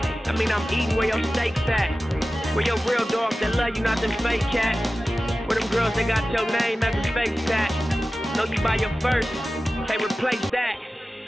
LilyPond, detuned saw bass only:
\new Staff \with { instrumentName = "Detuned saw bass" } { \clef bass \time 4/4 \key ees \mixolydian \tempo 4 = 137 ees,16 r16 ees,8. r16 ees,8. r16 ees,8. r16 ees,,8 | r16 ees,16 ees,8. r16 ees,8. r4. bes,,16 | bes,,16 r16 bes,,8. r16 bes,,8. r16 bes,,8. r16 bes,8 | r16 bes,,16 bes,,8. r16 bes,,8. r4. des,16 |
ees,16 r16 ees,8. r16 ees,8. r16 ees,8. r16 ees,,8 | r16 ees,16 ees,8. r16 ees,8. r4. g,16 | }